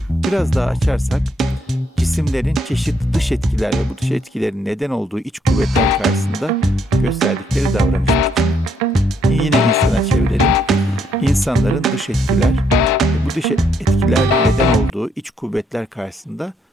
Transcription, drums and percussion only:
0.23 snare medium
0.23 closed hi-hat medium
0.53 kick medium
0.53 closed hi-hat medium
0.82 kick loud
0.82 closed hi-hat medium
1.11 kick medium
1.11 closed hi-hat medium
1.26 closed hi-hat soft
1.39 snare loud
1.39 closed hi-hat medium
1.69 closed hi-hat medium
1.98 kick medium
1.98 closed hi-hat medium
2.13 closed hi-hat medium
2.27 kick medium
2.27 closed hi-hat medium
2.56 snare medium
2.56 closed hi-hat medium
2.86 closed hi-hat medium
3.14 kick loud
3.14 closed hi-hat medium
3.43 kick medium
3.43 closed hi-hat medium
3.58 closed hi-hat soft
3.72 snare medium
3.72 closed hi-hat medium
4.02 closed hi-hat medium
5.47 kick loud
5.47 closed hi-hat medium
5.47 crash loud
5.76 kick medium
5.76 closed hi-hat medium
5.91 closed hi-hat medium
6.04 snare loud
6.04 clap medium
6.04 closed hi-hat medium
6.35 closed hi-hat medium
6.63 kick medium
6.63 closed hi-hat medium
6.78 closed hi-hat medium
6.92 kick medium
6.92 closed hi-hat medium
7.21 snare loud
7.21 clap medium
7.21 closed hi-hat medium
7.51 open hi-hat medium
7.79 kick loud
7.79 closed hi-hat medium
8.09 kick medium
8.09 closed hi-hat medium
8.23 closed hi-hat soft
8.37 snare loud
8.37 clap medium
8.37 closed hi-hat medium
8.67 closed hi-hat medium
8.95 kick medium
8.95 closed hi-hat loud
9.11 closed hi-hat medium
9.24 kick loud
9.24 closed hi-hat medium
9.52 snare loud
9.52 clap medium
9.52 closed hi-hat medium
9.82 kick medium
9.82 open hi-hat medium
10.11 kick loud
10.11 closed hi-hat medium
10.40 kick medium
10.40 closed hi-hat medium
10.55 closed hi-hat medium
10.69 snare loud
10.69 clap loud
10.69 closed hi-hat medium
10.99 closed hi-hat medium
11.27 kick medium
11.27 closed hi-hat medium
11.42 closed hi-hat medium
11.56 kick medium
11.56 closed hi-hat medium
11.84 snare loud
11.84 clap medium
11.84 closed hi-hat medium
12.14 open hi-hat medium
12.42 kick loud
12.42 closed hi-hat medium
12.72 kick medium
12.72 closed hi-hat medium
12.86 closed hi-hat medium
13.00 snare loud
13.00 clap medium
13.00 closed hi-hat medium
13.30 closed hi-hat medium
13.58 kick medium
13.58 closed hi-hat medium
13.73 closed hi-hat medium
13.87 kick loud
13.87 closed hi-hat medium
14.16 snare loud
14.16 clap medium
14.16 closed hi-hat medium
14.45 kick medium
14.45 open hi-hat medium
14.74 kick loud
14.74 closed hi-hat medium

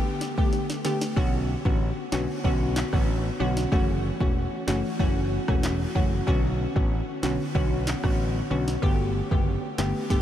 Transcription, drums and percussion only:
0.21 snare medium
0.38 kick medium
0.53 snare soft
0.70 snare medium
0.85 snare medium
1.01 snare medium
1.17 kick loud
1.65 kick loud
2.12 snare loud
2.12 clap medium
2.44 kick medium
2.76 snare loud
2.76 clap medium
2.93 kick medium
2.93 cross-stick medium
3.57 snare medium
3.72 kick loud
4.21 kick loud
4.68 snare loud
4.68 clap medium
5.00 kick medium
5.48 kick medium
5.48 cross-stick loud
5.63 snare loud
5.63 clap medium
5.96 kick medium
6.27 kick loud
6.76 kick loud
7.23 snare loud
7.23 clap medium
7.55 kick medium
7.87 snare loud
7.87 clap medium
8.04 kick medium
8.04 cross-stick loud
8.68 snare medium
8.83 kick loud
9.31 kick loud
9.78 snare loud
9.78 clap medium
10.10 kick medium
10.10 snare medium

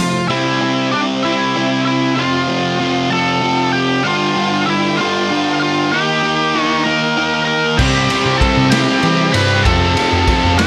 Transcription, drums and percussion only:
7.79 kick loud
7.79 crash loud
8.10 ride medium
8.41 kick medium
8.41 ride medium
8.72 snare loud
8.72 ride loud
9.03 ride medium
9.34 ride medium
9.65 kick loud
9.65 ride loud
9.97 ride medium
10.27 kick loud
10.27 ride loud
10.59 snare loud
10.59 ride loud

